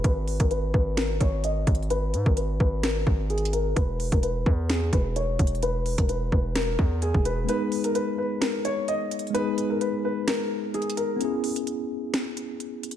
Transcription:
0.04 0.39 G#1 loud
0.04 0.38 B4 loud
0.04 kick loud
0.04 closed hi-hat medium
0.28 closed hi-hat soft
0.28 open hi-hat medium
0.40 0.73 G#1 loud
0.40 0.50 A#4 medium
0.40 kick loud
0.40 closed hi-hat medium
0.51 0.73 B4 medium
0.51 closed hi-hat medium
0.74 1.19 G#1 loud
0.74 0.96 B4 medium
0.74 kick medium
0.97 1.19 A#4 medium
0.97 snare loud
0.97 closed hi-hat medium
1.21 1.65 G#1 loud
1.21 1.42 C#5 medium
1.21 kick medium
1.21 closed hi-hat medium
1.44 1.88 D#5 medium
1.44 closed hi-hat medium
1.67 2.15 G#1 loud
1.67 kick loud
1.67 closed hi-hat medium
1.75 closed hi-hat medium
1.83 closed hi-hat soft
1.90 2.24 B4 loud
1.90 closed hi-hat medium
2.14 2.25 G#2 loud
2.14 closed hi-hat medium
2.26 2.59 G#1 loud
2.26 2.36 A#4 medium
2.26 kick medium
2.37 2.58 B4 medium
2.37 closed hi-hat medium
2.60 3.05 G#1 loud
2.60 2.82 B4 medium
2.60 kick medium
2.83 3.27 A#4 medium
2.83 snare loud
2.83 closed hi-hat medium
3.07 3.74 G#1 loud
3.07 kick medium
3.30 3.52 G#4 medium
3.30 closed hi-hat soft
3.38 closed hi-hat medium
3.45 closed hi-hat medium
3.53 3.75 A#4 medium
3.53 closed hi-hat medium
3.76 4.11 E1 loud
3.76 4.10 B4 loud
3.76 kick loud
3.76 closed hi-hat medium
4.00 closed hi-hat soft
4.00 open hi-hat medium
4.12 4.45 E1 loud
4.12 4.22 A#4 medium
4.12 kick loud
4.12 closed hi-hat medium
4.23 4.45 B4 medium
4.23 closed hi-hat medium
4.46 4.91 E2 loud
4.46 4.68 B4 medium
4.46 kick medium
4.69 4.91 G#4 medium
4.69 snare loud
4.69 closed hi-hat medium
4.93 5.37 E1 loud
4.93 5.15 B4 medium
4.93 kick medium
4.93 closed hi-hat medium
5.16 5.60 C#5 medium
5.16 closed hi-hat medium
5.39 5.96 E1 loud
5.39 kick loud
5.39 closed hi-hat medium
5.47 closed hi-hat medium
5.55 closed hi-hat soft
5.63 5.96 B4 loud
5.63 closed hi-hat medium
5.86 closed hi-hat soft
5.86 open hi-hat medium
5.98 6.31 E1 loud
5.98 6.08 A#4 medium
5.98 kick medium
5.98 closed hi-hat medium
6.09 6.31 B4 medium
6.09 closed hi-hat medium
6.32 6.77 E1 loud
6.32 6.54 B4 medium
6.32 kick medium
6.55 6.99 A#4 medium
6.55 snare loud
6.55 closed hi-hat medium
6.79 7.13 E2 loud
6.79 kick medium
7.02 7.24 G#4 medium
7.02 closed hi-hat medium
7.14 7.47 E1 loud
7.14 kick medium
7.25 7.47 B4 medium
7.25 closed hi-hat medium
7.44 9.29 G#3 medium
7.44 9.30 B3 medium
7.49 9.32 D#4 medium
7.49 9.33 G#4 medium
7.49 7.82 B4 loud
7.49 closed hi-hat medium
7.72 closed hi-hat soft
7.72 open hi-hat medium
7.84 7.94 A#4 medium
7.84 closed hi-hat medium
7.95 8.17 B4 medium
7.95 closed hi-hat medium
8.18 8.40 B4 medium
8.41 8.63 A#4 medium
8.41 snare loud
8.41 closed hi-hat medium
8.65 8.87 C#5 medium
8.65 closed hi-hat medium
8.88 9.32 D#5 medium
8.88 closed hi-hat medium
9.11 closed hi-hat medium
9.19 closed hi-hat medium
9.27 11.15 G#3 medium
9.27 closed hi-hat soft
9.33 11.15 B3 medium
9.33 11.18 D#4 medium
9.33 9.68 B4 loud
9.33 closed hi-hat medium
9.39 11.19 G#4 medium
9.58 closed hi-hat medium
9.70 9.80 A#4 medium
9.81 10.03 B4 medium
9.81 closed hi-hat medium
10.05 10.26 B4 medium
10.28 10.71 A#4 medium
10.28 snare loud
10.28 closed hi-hat medium
10.74 10.96 G#4 medium
10.74 closed hi-hat soft
10.82 closed hi-hat medium
10.90 closed hi-hat medium
10.97 11.19 A#4 medium
10.97 closed hi-hat medium
11.16 12.97 B3 medium
11.16 12.97 C#4 medium
11.21 12.97 E4 medium
11.21 12.97 G#4 medium
11.21 closed hi-hat medium
11.44 closed hi-hat soft
11.44 open hi-hat medium
11.56 closed hi-hat medium
11.67 closed hi-hat medium
12.14 snare loud
12.14 closed hi-hat medium
12.37 closed hi-hat medium
12.60 closed hi-hat medium
12.83 closed hi-hat medium
12.91 closed hi-hat medium

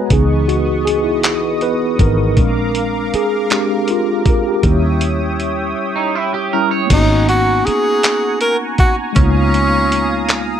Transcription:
0.00 0.12 G#3 soft
0.00 0.12 B3 soft
0.00 0.12 F#4 medium
0.00 0.12 B4 medium
0.00 0.13 C#5 loud
0.00 0.12 D#5 loud
0.09 1.95 C#2 medium
0.09 0.61 E3 soft
0.09 2.34 B3 medium
0.09 0.61 B3 soft
0.09 0.62 D#4 soft
0.09 0.50 G#4 medium
0.09 2.34 D#5 medium
0.09 2.34 C#6 medium
0.09 2.34 D#6 medium
0.09 kick loud
0.09 closed hi-hat medium
0.48 0.87 F#4 medium
0.48 closed hi-hat medium
0.85 1.05 G#4 medium
0.85 closed hi-hat medium
1.04 1.39 E4 medium
1.23 clap loud
1.23 closed hi-hat medium
1.61 1.79 B4 medium
1.61 closed hi-hat soft
1.99 2.38 G#1 medium
1.99 2.33 E3 soft
1.99 2.34 B3 soft
1.99 2.34 D#4 soft
1.99 3.17 A#4 medium
1.99 kick medium
1.99 closed hi-hat medium
2.37 3.09 A#1 medium
2.37 3.46 G#3 medium
2.37 3.46 C4 soft
2.37 3.47 D4 medium
2.37 4.61 A#4 medium
2.37 4.61 F5 medium
2.37 4.61 A#5 medium
2.37 4.61 D6 medium
2.37 kick medium
2.37 closed hi-hat medium
2.75 closed hi-hat medium
3.14 3.52 G#4 medium
3.14 muted fingered electric bass stroke soft
3.14 closed hi-hat medium
3.50 3.84 G#3 medium
3.50 3.85 C4 soft
3.50 3.85 D4 medium
3.50 3.90 G4 medium
3.50 clap loud
3.50 closed hi-hat medium
3.88 4.28 F4 medium
3.88 closed hi-hat medium
4.26 4.47 A#4 medium
4.26 kick medium
4.26 closed hi-hat medium
4.48 4.81 G4 medium
4.62 5.73 D#2 loud
4.62 5.14 G3 medium
4.62 6.87 C#5 medium
4.62 6.87 E5 medium
4.62 6.87 G5 medium
4.62 6.87 D#6 medium
4.62 kick medium
4.62 closed hi-hat medium
4.66 5.15 C#4 soft
4.66 5.15 E4 medium
5.01 closed hi-hat medium
5.40 closed hi-hat soft
5.96 6.15 D#4 medium
6.15 6.33 E4 medium
6.34 6.51 G4 medium
6.53 6.87 G3 soft
6.53 6.87 C#4 soft
6.53 6.87 E4 medium
6.53 6.70 A#4 medium
6.71 7.07 C#5 medium
6.86 9.10 A#3 medium
6.86 9.12 B3 medium
6.86 10.59 G#5 medium
6.86 9.14 C#6 medium
6.86 crash loud
6.90 7.62 G#1 loud
6.90 9.13 C#4 soft
6.90 9.14 D#4 medium
6.90 7.27 D#4 loud
6.90 9.14 F#5 medium
6.90 10.59 A#5 medium
6.90 kick loud
6.90 closed hi-hat medium
6.96 9.15 F#4 medium
7.29 7.67 F#4 loud
7.29 closed hi-hat medium
7.66 8.40 G#4 loud
7.66 muted fingered electric bass stroke soft
7.66 closed hi-hat medium
8.03 clap loud
8.03 closed hi-hat medium
8.41 8.57 A#4 loud
8.41 closed hi-hat medium
8.78 8.96 F#4 medium
8.78 kick medium
8.78 closed hi-hat medium
9.13 10.59 G#3 medium
9.13 10.59 A#3 medium
9.13 10.59 C#4 loud
9.13 10.59 F5 medium
9.13 10.59 D#6 loud
9.13 kick loud
9.13 closed hi-hat medium
9.17 10.59 C#2 loud
9.17 10.59 B3 medium
9.17 10.59 D#4 medium
9.22 10.59 F4 medium
9.54 closed hi-hat medium
9.92 closed hi-hat medium
10.29 clap loud
10.29 closed hi-hat medium

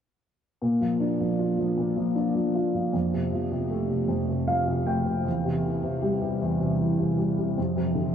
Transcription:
0.62 1.76 A#2 soft
0.81 1.19 F3 soft
1.00 2.14 D4 soft
1.20 1.57 F3 soft
1.39 2.53 F4 soft
1.59 1.95 F3 soft
1.77 2.90 A#2 soft
1.96 2.33 F3 soft
2.16 2.91 D4 soft
2.35 2.73 F3 soft
2.55 2.92 F4 soft
2.74 2.93 F3 soft
2.93 4.07 F2 soft
3.13 3.50 C3 soft
3.32 4.46 F3 soft
3.51 3.87 C3 soft
3.70 4.85 A3 soft
3.89 4.27 C3 soft
4.08 5.21 F2 soft
4.28 4.65 C3 soft
4.47 5.23 F3 soft
4.47 4.84 F5 medium
4.67 5.04 C3 soft
4.87 5.24 A3 soft
4.87 5.23 G5 medium
5.05 5.24 C3 soft
5.24 6.40 E2 medium
5.44 5.82 C3 soft
5.64 6.79 E3 soft
5.84 6.20 C3 soft
6.02 7.17 G3 soft
6.21 6.59 C3 soft
6.41 7.54 E2 medium
6.60 6.97 C3 soft
6.80 7.55 E3 soft
6.99 7.36 C3 soft
7.18 7.56 G3 soft
7.38 7.57 C3 soft
7.58 8.15 F2 soft
7.76 8.12 C3 soft
7.95 8.15 D3 soft

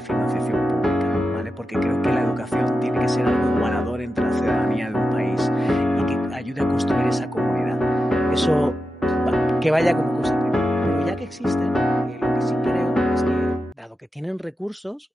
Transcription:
0.09 0.50 B2 medium
0.09 0.50 A#3 medium
0.09 0.50 C#4 medium
0.09 0.50 D#4 medium
0.09 0.50 F#4 medium
0.53 0.82 B2 medium
0.53 0.82 A#3 medium
0.53 0.82 C#4 medium
0.53 0.82 D#4 medium
0.53 0.82 F#4 medium
0.84 1.12 F#2 medium
0.84 1.12 A#3 medium
0.84 1.12 C#4 medium
0.84 1.12 E4 medium
0.84 1.12 G#4 loud
1.14 1.37 F#2 medium
1.14 1.37 A#3 medium
1.14 1.37 C#4 medium
1.14 1.37 E4 medium
1.14 1.37 G#4 medium
1.74 2.03 F#2 medium
1.74 2.03 A#3 medium
1.74 2.03 C#4 medium
1.74 2.03 E4 medium
1.74 2.03 G#4 medium
2.05 2.28 B2 medium
2.05 2.28 A#3 medium
2.05 2.28 C#4 medium
2.05 2.28 D#4 medium
2.05 2.28 F#4 medium
2.52 2.93 B2 medium
2.52 2.93 A#3 medium
2.52 2.93 C#4 medium
2.52 2.93 D#4 medium
2.52 2.93 F#4 medium
2.96 3.24 B2 medium
2.96 3.24 A#3 medium
2.96 3.24 C#4 medium
2.96 3.24 D#4 medium
2.96 3.24 F#4 medium
3.26 3.55 E2 medium
3.26 3.55 G#3 medium
3.26 3.55 B3 medium
3.26 3.55 C#4 medium
3.26 3.55 F#4 loud
3.56 3.79 E2 medium
3.56 3.79 G#3 medium
3.56 3.79 B3 medium
3.56 3.80 C#4 medium
3.56 3.80 F#4 medium
4.17 4.45 E2 medium
4.17 4.45 G#3 medium
4.17 4.46 B3 medium
4.17 4.46 C#4 medium
4.17 4.46 F#4 medium
4.47 4.70 B2 medium
4.47 4.70 A#3 medium
4.47 4.70 C#4 medium
4.47 4.70 D#4 medium
4.47 4.71 F#4 loud
4.94 5.35 B2 medium
4.94 5.35 A#3 medium
4.94 5.35 C#4 medium
4.94 5.35 D#4 medium
4.94 5.35 F#4 medium
5.38 5.67 B2 medium
5.38 5.67 A#3 medium
5.38 5.67 C#4 medium
5.38 5.67 D#4 medium
5.38 5.67 F#4 medium
5.69 5.97 F#2 medium
5.69 5.97 A#3 medium
5.69 5.97 C#4 medium
5.69 5.97 E4 medium
5.69 5.97 G#4 loud
5.99 6.22 F#2 medium
5.99 6.22 A#3 medium
5.99 6.22 C#4 medium
5.99 6.22 E4 medium
5.99 6.22 G#4 medium
6.60 6.88 F#2 medium
6.60 6.88 A#3 medium
6.60 6.88 C#4 medium
6.60 6.88 E4 medium
6.60 6.88 G#4 medium
6.90 7.13 B2 medium
6.90 7.13 A#3 medium
6.90 7.13 C#4 medium
6.90 7.13 D#4 medium
6.90 7.13 F#4 loud
7.37 7.78 B2 medium
7.37 7.78 A#3 medium
7.37 7.78 C#4 medium
7.37 7.78 D#4 medium
7.37 7.78 F#4 medium
7.81 8.09 B2 medium
7.81 8.09 A#3 medium
7.81 8.09 C#4 medium
7.81 8.09 D#4 medium
7.81 8.09 F#4 medium
8.11 8.39 E2 loud
8.11 8.40 G#3 medium
8.11 8.39 B3 medium
8.11 8.40 C#4 medium
8.11 8.40 F#4 loud
8.42 8.64 E2 medium
8.42 8.64 G#3 medium
8.42 8.65 B3 medium
8.42 8.65 C#4 medium
8.42 8.65 F#4 medium
9.02 9.30 E2 medium
9.02 9.30 G#3 medium
9.02 9.30 B3 medium
9.02 9.30 C#4 medium
9.02 9.31 F#4 medium
9.32 9.55 B2 medium
9.32 9.55 A#3 medium
9.32 9.55 C#4 medium
9.32 9.55 D#4 medium
9.32 9.56 F#4 loud
9.79 10.20 B2 medium
9.79 10.20 A#3 medium
9.79 10.20 C#4 medium
9.79 10.20 D#4 medium
9.79 10.20 F#4 medium
10.23 10.51 B2 medium
10.23 10.52 A#3 medium
10.23 10.52 C#4 medium
10.23 10.52 D#4 medium
10.23 10.52 F#4 medium
10.54 10.82 F#2 medium
10.54 10.82 A#3 medium
10.54 10.82 C#4 medium
10.54 10.82 E4 medium
10.54 10.82 G#4 loud
10.84 11.07 F#2 medium
10.84 11.07 A#3 medium
10.84 11.07 C#4 medium
10.84 11.07 E4 medium
10.84 11.07 G#4 medium
11.44 11.73 F#2 medium
11.44 11.73 A#3 medium
11.44 11.73 C#4 medium
11.44 11.73 E4 medium
11.44 11.73 G#4 medium
11.75 11.98 B2 medium
11.75 11.98 A#3 medium
11.75 11.98 C#4 medium
11.75 11.98 D#4 medium
11.75 11.98 F#4 loud
12.22 12.62 B2 medium
12.22 12.63 A#3 medium
12.22 12.63 C#4 medium
12.22 12.63 D#4 medium
12.22 12.63 F#4 medium
12.65 12.94 B2 medium
12.65 12.94 A#3 medium
12.65 12.94 C#4 medium
12.65 12.94 D#4 medium
12.65 12.94 F#4 medium
12.96 13.24 E2 medium
12.96 13.24 G#3 medium
12.96 13.24 B3 medium
12.96 13.25 C#4 medium
12.96 13.25 F#4 loud
13.26 13.49 E2 medium
13.26 13.49 G#3 medium
13.26 13.49 B3 medium
13.26 13.49 C#4 medium
13.26 13.49 F#4 medium

